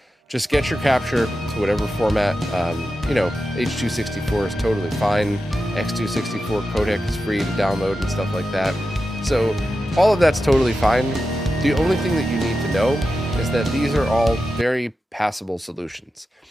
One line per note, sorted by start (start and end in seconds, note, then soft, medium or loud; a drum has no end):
0.52 0.82 D#1 medium
0.52 1.14 D#2 medium
0.52 1.76 D#2 medium
0.52 2.10 D#2 medium
0.52 1.47 A#2 medium
0.52 1.15 A#2 medium
0.52 1.15 D#3 medium
0.52 1.17 D#3 medium
0.52 1.17 G3 medium
0.52 1.17 A#3 loud
0.52 1.18 D#4 loud
0.52 1.47 D#5 medium
0.52 kick loud
0.52 open hi-hat medium
0.84 1.13 D#1 medium
0.84 open hi-hat medium
1.15 1.77 D#2 medium
1.15 1.44 D#2 medium
1.15 1.77 A#2 medium
1.15 1.77 D#3 medium
1.15 1.78 D#3 medium
1.15 1.77 G3 medium
1.15 3.66 A#3 medium
1.15 1.79 A#3 medium
1.15 snare loud
1.15 open hi-hat medium
1.19 1.79 D#4 medium
1.46 1.75 D#1 medium
1.46 3.97 D#4 medium
1.46 1.79 D#5 medium
1.46 open hi-hat medium
1.76 2.07 A#1 medium
1.76 2.40 D#2 medium
1.76 2.41 A#2 medium
1.76 2.10 A#2 medium
1.76 2.10 D#3 medium
1.76 2.07 D#3 loud
1.76 2.40 G3 medium
1.76 2.10 G3 medium
1.76 2.10 A#3 loud
1.76 2.08 D#4 loud
1.76 3.08 D#5 medium
1.76 kick loud
1.76 open hi-hat medium
2.08 2.38 G1 medium
2.08 2.42 A#2 medium
2.08 2.43 D#3 medium
2.08 2.71 D#3 medium
2.08 2.40 D#3 soft
2.08 2.41 G3 medium
2.08 2.42 A#3 medium
2.08 2.43 D#4 medium
2.08 kick medium
2.08 open hi-hat medium
2.39 2.99 D#1 medium
2.39 3.04 D#2 medium
2.39 3.04 A#2 medium
2.39 3.02 D#3 medium
2.39 3.98 G3 medium
2.39 3.03 G3 medium
2.39 3.04 A#3 medium
2.39 3.04 D#4 medium
2.39 snare loud
2.39 open hi-hat medium
2.44 3.05 D#3 medium
2.72 4.29 D#3 medium
2.72 open hi-hat medium
3.02 3.62 D#1 medium
3.02 3.96 D#2 medium
3.02 4.60 D#2 medium
3.02 3.65 D#2 medium
3.02 3.97 A#2 medium
3.02 3.67 A#2 loud
3.02 3.64 D#3 loud
3.02 3.65 G3 loud
3.02 3.67 A#3 loud
3.02 3.68 D#4 loud
3.02 kick loud
3.02 open hi-hat medium
3.06 3.67 D#3 medium
3.06 3.34 F5 loud
3.35 3.64 G5 medium
3.35 open hi-hat medium
3.65 3.94 D#1 medium
3.65 4.28 D#2 medium
3.65 4.29 A#2 medium
3.65 4.28 D#3 medium
3.65 4.31 D#3 medium
3.65 4.28 G3 medium
3.65 4.28 A#3 medium
3.65 4.30 D#4 medium
3.65 5.19 G5 medium
3.65 snare loud
3.65 open hi-hat medium
3.96 4.25 D#1 medium
3.96 6.16 D#4 medium
3.96 open hi-hat medium
4.27 4.57 D#1 medium
4.27 4.90 D#2 loud
4.27 4.91 D#2 medium
4.27 4.91 A#2 loud
4.27 4.62 A#2 medium
4.27 4.61 D#3 loud
4.27 4.61 G3 medium
4.27 4.91 G3 medium
4.27 4.60 A#3 medium
4.27 4.59 D#4 medium
4.27 kick loud
4.27 open hi-hat medium
4.32 4.60 D#3 medium
4.59 4.88 G#1 loud
4.59 5.22 D#3 medium
4.59 4.93 D#3 medium
4.59 4.88 D#3 medium
4.59 4.90 G3 medium
4.59 4.91 A#3 medium
4.59 4.93 D#4 medium
4.59 kick medium
4.59 open hi-hat medium
4.64 4.92 A#2 medium
4.90 5.20 D#1 medium
4.90 5.52 D#2 medium
4.90 5.52 A#2 medium
4.90 5.51 D#3 medium
4.90 5.52 G3 medium
4.90 5.54 G3 medium
4.90 5.52 A#3 medium
4.90 5.55 D#4 medium
4.90 snare medium
4.90 open hi-hat medium
4.94 5.53 D#3 medium
5.22 5.51 G#1 medium
5.22 5.54 D#3 medium
5.22 open hi-hat medium
5.51 5.82 A#1 loud
5.51 6.47 A#2 loud
5.51 6.14 A#2 medium
5.51 7.10 A#2 medium
5.51 6.14 F3 loud
5.51 6.15 F3 loud
5.51 6.15 A#3 loud
5.51 6.16 D#4 loud
5.51 6.17 D#5 medium
5.51 kick loud
5.51 open hi-hat medium
5.55 6.16 A#3 medium
5.55 6.16 F4 loud
5.84 6.13 A#1 medium
5.84 open hi-hat medium
6.15 6.75 A#2 medium
6.15 6.44 A#2 medium
6.15 6.77 F3 medium
6.15 6.76 F3 medium
6.15 6.78 A#3 medium
6.15 7.74 D#4 medium
6.15 6.79 D#4 medium
6.15 6.79 F4 medium
6.15 6.46 D5 medium
6.15 snare loud
6.15 open hi-hat medium
6.47 6.76 A#1 medium
6.47 8.03 F4 medium
6.47 6.79 D#5 medium
6.47 open hi-hat medium
6.76 7.06 F2 medium
6.76 7.38 A#2 medium
6.76 7.40 A#2 medium
6.76 7.10 F3 medium
6.76 7.39 F3 medium
6.76 7.38 A#3 medium
6.76 7.07 A#3 loud
6.76 7.11 A#3 loud
6.76 7.10 D#4 loud
6.76 7.39 G5 medium
6.76 kick loud
6.76 open hi-hat medium
6.81 7.08 F4 loud
7.08 7.37 D#2 medium
7.08 7.70 F3 medium
7.08 7.39 F3 medium
7.08 7.41 A#3 medium
7.08 7.42 D#4 medium
7.08 7.42 F4 medium
7.08 kick medium
7.08 open hi-hat medium
7.12 7.40 A#3 medium
7.39 8.00 A#1 medium
7.39 8.01 A#2 medium
7.39 8.01 F3 medium
7.39 8.03 A#3 medium
7.39 8.02 A#3 medium
7.39 8.04 D#4 medium
7.39 8.04 F5 medium
7.39 snare loud
7.39 open hi-hat medium
7.43 8.03 F4 medium
7.71 8.03 F3 medium
7.71 open hi-hat medium
8.02 8.61 G#1 medium
8.02 8.64 G#2 medium
8.02 8.96 G#2 medium
8.02 9.59 G#2 medium
8.02 8.64 D#3 loud
8.02 8.66 D#3 medium
8.02 8.65 G#3 loud
8.02 8.67 G#3 medium
8.02 8.66 C4 loud
8.02 8.67 D#4 loud
8.02 10.18 D#5 medium
8.02 kick loud
8.02 open hi-hat medium
8.33 open hi-hat medium
8.64 8.94 G#1 medium
8.64 9.27 G#2 medium
8.64 9.27 D#3 medium
8.64 9.28 D#3 medium
8.64 9.27 G#3 medium
8.64 9.29 G#3 medium
8.64 10.21 C4 medium
8.64 9.28 C4 medium
8.64 9.29 D#4 medium
8.64 snare loud
8.64 open hi-hat medium
8.95 9.25 G#1 medium
8.95 10.53 D#4 medium
8.95 kick medium
8.95 open hi-hat medium
9.26 9.56 G#1 medium
9.26 9.90 G#2 medium
9.26 9.89 G#2 medium
9.26 9.89 D#3 medium
9.26 9.61 D#3 medium
9.26 9.87 G#3 medium
9.26 9.61 G#3 medium
9.26 9.59 C4 loud
9.26 kick loud
9.26 open hi-hat medium
9.30 9.58 G#3 loud
9.30 9.58 D#4 loud
9.57 9.87 C2 medium
9.57 10.19 D#3 medium
9.57 9.92 G#3 medium
9.57 9.92 C4 medium
9.57 9.92 D#4 medium
9.57 kick medium
9.57 open hi-hat medium
9.62 9.90 D#3 medium
9.62 9.90 G#3 medium
9.88 10.19 G#1 medium
9.88 10.51 G#2 medium
9.88 10.51 D#3 medium
9.88 10.52 G#3 medium
9.88 snare medium
9.93 10.52 G#3 medium
9.93 10.52 C4 medium
9.93 10.53 D#4 medium
10.21 10.50 G#1 medium
10.21 10.52 D#3 medium
10.21 mid tom medium
10.37 floor tom medium
10.51 10.97 D#1 loud
10.51 14.61 D#2 medium
10.51 12.09 D#2 medium
10.51 11.15 D#2 medium
10.51 14.61 A#2 medium
10.51 10.85 A#2 medium
10.51 14.61 D#3 medium
10.51 10.83 D#3 loud
10.51 14.61 G3 medium
10.51 14.61 A#3 medium
10.51 14.61 D#4 medium
10.51 kick loud
10.51 crash loud
10.83 12.40 A#2 medium
10.83 11.16 A#2 medium
10.83 11.17 D#3 medium
10.83 kick medium
10.83 open hi-hat medium
11.14 11.38 D#1 medium
11.14 11.77 D#2 medium
11.14 11.48 A#2 medium
11.14 11.47 D#3 loud
11.14 12.38 G3 medium
11.14 11.80 A#5 loud
11.14 snare loud
11.14 open hi-hat loud
11.32 snare soft
11.46 11.69 D#1 medium
11.46 11.77 A#2 medium
11.46 12.08 D#3 medium
11.46 11.78 D#3 medium
11.46 kick medium
11.46 open hi-hat medium
11.77 12.00 D#1 medium
11.77 12.37 D#2 medium
11.77 12.08 A#2 loud
11.77 12.06 D#3 loud
11.77 kick loud
11.77 open hi-hat medium
11.82 12.09 G5 loud
12.08 12.31 D#1 loud
12.08 12.39 A#2 medium
12.08 12.39 D#3 medium
12.08 13.65 D#3 medium
12.08 open hi-hat medium
12.12 12.43 A#5 loud
12.38 12.62 D#1 medium
12.38 13.01 D#2 medium
12.38 12.72 A#2 medium
12.38 12.70 D#3 loud
12.38 13.63 G3 medium
12.38 snare loud
12.38 open hi-hat loud
12.46 12.75 A#5 loud
12.71 12.94 D#1 medium
12.71 13.01 A#2 medium
12.71 13.02 D#3 medium
12.71 14.61 D#4 medium
12.71 13.05 G5 medium
12.71 open hi-hat medium
13.02 13.25 D#1 loud
13.02 13.61 D#2 medium
13.02 14.58 D#2 medium
13.02 13.33 A#2 medium
13.02 13.31 D#3 loud
13.02 kick loud
13.02 open hi-hat medium
13.06 13.36 D#5 loud
13.32 13.56 D#1 medium
13.32 14.61 A#2 medium
13.32 13.63 A#2 medium
13.32 13.63 D#3 medium
13.32 kick medium
13.32 open hi-hat medium
13.36 13.67 F5 medium
13.62 13.87 D#1 loud
13.62 14.26 D#2 medium
13.62 13.96 A#2 medium
13.62 13.94 D#3 medium
13.62 14.61 G3 medium
13.62 snare loud
13.62 open hi-hat loud
13.68 13.97 D#5 medium
13.95 14.19 D#1 medium
13.95 14.27 A#2 medium
13.95 14.28 D#3 medium
13.95 14.57 D#3 medium
13.95 14.29 D5 medium
13.95 kick medium
13.95 open hi-hat medium
14.26 14.49 D#1 medium
14.26 14.61 D#2 loud
14.26 14.59 A#2 loud
14.26 14.57 D#3 loud
14.26 14.61 A#3 medium
14.26 14.61 D#5 medium
14.26 kick loud
14.26 open hi-hat medium
14.58 14.61 D#1 loud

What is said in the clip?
just get your capture to whatever format. Um, you know, H264 is totally fine. X264 codec is free to download and stuff like that. So all of that's totally fine. The only thing that you need to know is that these are all very passable solutions.